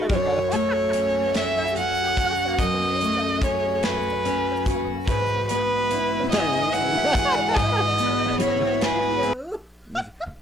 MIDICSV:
0, 0, Header, 1, 5, 480
1, 0, Start_track
1, 0, Tempo, 829876
1, 58, Time_signature, 6, 3, 24, 8
1, 5399, End_track
2, 0, Start_track
2, 0, Title_t, "Violin"
2, 0, Program_c, 0, 40
2, 70, Note_on_c, 0, 73, 77
2, 288, Note_off_c, 0, 73, 0
2, 303, Note_on_c, 0, 73, 87
2, 787, Note_on_c, 0, 76, 82
2, 796, Note_off_c, 0, 73, 0
2, 1021, Note_off_c, 0, 76, 0
2, 1025, Note_on_c, 0, 78, 95
2, 1496, Note_on_c, 0, 75, 85
2, 1504, Note_off_c, 0, 78, 0
2, 1984, Note_on_c, 0, 73, 70
2, 1992, Note_off_c, 0, 75, 0
2, 2215, Note_on_c, 0, 71, 71
2, 2224, Note_off_c, 0, 73, 0
2, 2757, Note_off_c, 0, 71, 0
2, 2925, Note_on_c, 0, 71, 68
2, 3155, Note_off_c, 0, 71, 0
2, 3170, Note_on_c, 0, 71, 78
2, 3631, Note_off_c, 0, 71, 0
2, 3649, Note_on_c, 0, 75, 81
2, 3888, Note_on_c, 0, 78, 94
2, 3896, Note_off_c, 0, 75, 0
2, 4361, Note_on_c, 0, 75, 85
2, 4370, Note_off_c, 0, 78, 0
2, 4849, Note_off_c, 0, 75, 0
2, 4859, Note_on_c, 0, 73, 72
2, 5109, Note_on_c, 0, 71, 77
2, 5117, Note_off_c, 0, 73, 0
2, 5399, Note_off_c, 0, 71, 0
2, 5399, End_track
3, 0, Start_track
3, 0, Title_t, "Steel-string acoustic guitar"
3, 0, Program_c, 1, 25
3, 0, Note_on_c, 1, 47, 63
3, 0, Note_on_c, 1, 56, 48
3, 0, Note_on_c, 1, 63, 48
3, 0, Note_on_c, 1, 66, 53
3, 59, Note_on_c, 1, 42, 65
3, 60, Note_off_c, 1, 47, 0
3, 110, Note_off_c, 1, 56, 0
3, 110, Note_off_c, 1, 63, 0
3, 304, Note_on_c, 1, 57, 49
3, 543, Note_on_c, 1, 61, 48
3, 772, Note_off_c, 1, 66, 0
3, 775, Note_on_c, 1, 66, 58
3, 1018, Note_off_c, 1, 61, 0
3, 1025, Note_on_c, 1, 61, 51
3, 1260, Note_off_c, 1, 66, 0
3, 1262, Note_on_c, 1, 66, 57
3, 1494, Note_off_c, 1, 42, 0
3, 1501, Note_on_c, 1, 42, 64
3, 1740, Note_off_c, 1, 57, 0
3, 1747, Note_on_c, 1, 57, 47
3, 1974, Note_off_c, 1, 61, 0
3, 1981, Note_on_c, 1, 61, 46
3, 2221, Note_off_c, 1, 66, 0
3, 2223, Note_on_c, 1, 66, 53
3, 2452, Note_off_c, 1, 61, 0
3, 2459, Note_on_c, 1, 61, 49
3, 2697, Note_off_c, 1, 66, 0
3, 2700, Note_on_c, 1, 66, 50
3, 2936, Note_off_c, 1, 42, 0
3, 2938, Note_on_c, 1, 44, 62
3, 2987, Note_off_c, 1, 61, 0
3, 2991, Note_off_c, 1, 57, 0
3, 3184, Note_on_c, 1, 59, 47
3, 3420, Note_on_c, 1, 64, 47
3, 3438, Note_off_c, 1, 66, 0
3, 3663, Note_on_c, 1, 68, 56
3, 3891, Note_off_c, 1, 64, 0
3, 3898, Note_on_c, 1, 64, 49
3, 4136, Note_off_c, 1, 68, 0
3, 4139, Note_on_c, 1, 68, 52
3, 4367, Note_off_c, 1, 44, 0
3, 4374, Note_on_c, 1, 44, 66
3, 4618, Note_off_c, 1, 59, 0
3, 4624, Note_on_c, 1, 59, 49
3, 4852, Note_off_c, 1, 64, 0
3, 4859, Note_on_c, 1, 64, 51
3, 5101, Note_off_c, 1, 68, 0
3, 5103, Note_on_c, 1, 68, 59
3, 5333, Note_off_c, 1, 64, 0
3, 5340, Note_on_c, 1, 64, 53
3, 5399, Note_off_c, 1, 44, 0
3, 5399, Note_off_c, 1, 59, 0
3, 5399, Note_off_c, 1, 64, 0
3, 5399, Note_off_c, 1, 68, 0
3, 5399, End_track
4, 0, Start_track
4, 0, Title_t, "String section"
4, 0, Program_c, 2, 48
4, 2944, Note_on_c, 2, 71, 64
4, 2945, Note_on_c, 2, 44, 62
4, 2947, Note_on_c, 2, 52, 55
4, 2948, Note_on_c, 2, 66, 56
4, 5399, Note_off_c, 2, 44, 0
4, 5399, Note_off_c, 2, 52, 0
4, 5399, Note_off_c, 2, 66, 0
4, 5399, Note_off_c, 2, 71, 0
4, 5399, End_track
5, 0, Start_track
5, 0, Title_t, "Drums"
5, 55, Note_on_c, 9, 42, 68
5, 56, Note_on_c, 9, 36, 86
5, 113, Note_off_c, 9, 42, 0
5, 114, Note_off_c, 9, 36, 0
5, 298, Note_on_c, 9, 42, 48
5, 356, Note_off_c, 9, 42, 0
5, 539, Note_on_c, 9, 42, 54
5, 597, Note_off_c, 9, 42, 0
5, 778, Note_on_c, 9, 42, 74
5, 784, Note_on_c, 9, 38, 85
5, 836, Note_off_c, 9, 42, 0
5, 842, Note_off_c, 9, 38, 0
5, 1018, Note_on_c, 9, 42, 37
5, 1076, Note_off_c, 9, 42, 0
5, 1256, Note_on_c, 9, 36, 71
5, 1258, Note_on_c, 9, 42, 68
5, 1314, Note_off_c, 9, 36, 0
5, 1316, Note_off_c, 9, 42, 0
5, 1496, Note_on_c, 9, 36, 93
5, 1497, Note_on_c, 9, 42, 69
5, 1554, Note_off_c, 9, 36, 0
5, 1555, Note_off_c, 9, 42, 0
5, 1740, Note_on_c, 9, 42, 50
5, 1798, Note_off_c, 9, 42, 0
5, 1976, Note_on_c, 9, 36, 79
5, 1978, Note_on_c, 9, 42, 57
5, 2034, Note_off_c, 9, 36, 0
5, 2035, Note_off_c, 9, 42, 0
5, 2214, Note_on_c, 9, 42, 70
5, 2220, Note_on_c, 9, 38, 88
5, 2272, Note_off_c, 9, 42, 0
5, 2278, Note_off_c, 9, 38, 0
5, 2460, Note_on_c, 9, 42, 39
5, 2518, Note_off_c, 9, 42, 0
5, 2696, Note_on_c, 9, 36, 70
5, 2700, Note_on_c, 9, 42, 70
5, 2754, Note_off_c, 9, 36, 0
5, 2758, Note_off_c, 9, 42, 0
5, 2935, Note_on_c, 9, 36, 89
5, 2935, Note_on_c, 9, 42, 67
5, 2993, Note_off_c, 9, 36, 0
5, 2993, Note_off_c, 9, 42, 0
5, 3176, Note_on_c, 9, 42, 50
5, 3234, Note_off_c, 9, 42, 0
5, 3416, Note_on_c, 9, 42, 54
5, 3474, Note_off_c, 9, 42, 0
5, 3656, Note_on_c, 9, 42, 78
5, 3662, Note_on_c, 9, 38, 90
5, 3714, Note_off_c, 9, 42, 0
5, 3720, Note_off_c, 9, 38, 0
5, 3896, Note_on_c, 9, 42, 38
5, 3954, Note_off_c, 9, 42, 0
5, 4136, Note_on_c, 9, 36, 77
5, 4139, Note_on_c, 9, 42, 67
5, 4194, Note_off_c, 9, 36, 0
5, 4197, Note_off_c, 9, 42, 0
5, 4375, Note_on_c, 9, 42, 69
5, 4376, Note_on_c, 9, 36, 97
5, 4433, Note_off_c, 9, 42, 0
5, 4434, Note_off_c, 9, 36, 0
5, 4618, Note_on_c, 9, 42, 51
5, 4676, Note_off_c, 9, 42, 0
5, 4857, Note_on_c, 9, 42, 54
5, 4915, Note_off_c, 9, 42, 0
5, 5098, Note_on_c, 9, 42, 78
5, 5104, Note_on_c, 9, 38, 89
5, 5156, Note_off_c, 9, 42, 0
5, 5162, Note_off_c, 9, 38, 0
5, 5338, Note_on_c, 9, 42, 38
5, 5396, Note_off_c, 9, 42, 0
5, 5399, End_track
0, 0, End_of_file